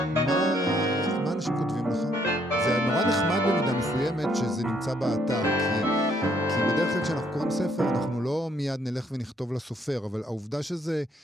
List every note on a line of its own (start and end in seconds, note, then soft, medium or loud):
0.00 0.21 D#2 medium
0.16 0.22 C#4 medium
0.16 0.21 F#4 medium
0.16 0.21 A#4 medium
0.16 0.22 D#5 loud
0.26 0.53 F#3 soft
0.26 0.52 A#3 medium
0.26 0.54 C#4 soft
0.26 0.54 D#4 medium
0.26 0.52 D#4 medium
0.26 0.52 F#4 medium
0.26 0.51 C#5 loud
0.55 1.29 F#3 medium
0.55 1.29 C4 medium
0.55 1.29 D#4 medium
0.55 1.29 A#4 loud
0.67 1.01 G#2 medium
0.67 1.01 C4 medium
1.05 1.33 F#3 medium
1.05 1.33 G#3 soft
1.05 1.33 A#3 soft
1.05 1.33 C4 medium
1.45 1.80 A#1 medium
1.45 1.79 D3 medium
1.84 2.12 A3 soft
1.84 2.12 A#3 soft
1.84 2.12 D4 medium
2.13 2.25 F3 medium
2.13 2.24 A3 medium
2.13 2.24 D4 medium
2.13 2.25 A#4 medium
2.25 2.59 F1 medium
2.25 2.37 A3 medium
2.25 2.37 D4 medium
2.25 2.36 F4 medium
2.25 2.37 C5 loud
2.51 2.88 A#3 medium
2.51 2.88 F4 medium
2.51 2.88 A4 loud
2.51 2.88 D5 loud
2.64 2.91 A3 soft
2.64 2.92 A#3 soft
2.64 2.92 D4 medium
2.89 3.29 D4 medium
2.89 3.28 A4 medium
2.89 3.29 B4 loud
2.89 3.29 E5 loud
3.04 3.38 G2 medium
3.29 3.60 B3 medium
3.29 3.60 F4 medium
3.29 3.60 A4 medium
3.29 3.60 D5 loud
3.43 3.70 G3 soft
3.43 3.70 A3 soft
3.43 3.71 B3 soft
3.43 3.71 F4 medium
3.62 3.70 A#4 medium
3.70 4.09 A3 medium
3.70 4.09 D4 medium
3.70 4.09 F4 medium
3.70 4.09 B4 medium
3.84 4.18 D2 medium
4.23 4.50 G3 medium
4.23 4.50 A3 soft
4.23 4.50 B3 medium
4.23 4.50 F4 medium
4.64 4.97 C2 medium
5.02 5.29 E3 medium
5.02 5.29 A3 soft
5.02 5.30 C4 soft
5.02 5.30 D4 medium
5.30 5.41 G3 medium
5.30 5.42 C4 medium
5.30 5.41 E4 medium
5.30 5.41 B4 medium
5.42 5.76 G1 medium
5.42 5.76 G2 medium
5.42 5.80 A3 medium
5.42 5.79 E4 medium
5.42 5.79 G4 loud
5.42 5.79 C5 loud
5.82 6.09 E3 medium
5.82 6.09 A3 soft
5.82 6.09 C4 soft
5.82 6.09 D4 medium
5.82 6.08 D4 medium
5.82 6.08 G4 medium
5.82 6.08 A4 medium
5.82 6.08 E5 loud
6.10 6.22 A3 medium
6.10 6.22 E4 medium
6.10 6.22 G4 medium
6.10 6.22 D5 medium
6.22 6.55 G1 medium
6.22 6.55 G2 medium
6.22 7.37 A3 medium
6.22 7.37 E4 medium
6.22 7.37 G4 medium
6.22 7.37 C5 loud
6.61 6.88 E3 medium
6.61 6.88 A3 soft
6.61 6.88 C4 soft
6.61 6.88 D4 medium
7.01 7.35 G1 medium
7.39 7.66 E3 medium
7.39 7.67 A3 soft
7.39 7.67 C4 soft
7.39 7.67 D4 medium
7.79 8.02 C3 medium
7.79 8.02 G3 medium
7.79 8.03 B3 medium
7.79 8.03 D4 medium
7.79 8.03 E4 medium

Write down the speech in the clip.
מה, מה אנשים כותבים לך? זה נורא נחמד במידה מסוימת שזה נמצא באתר, כי, כי בדרך כלל כשאנחנו קוראים ספר, אנחנו לא מיד נלך ונכתוב לסופר, אבל העובדה שזה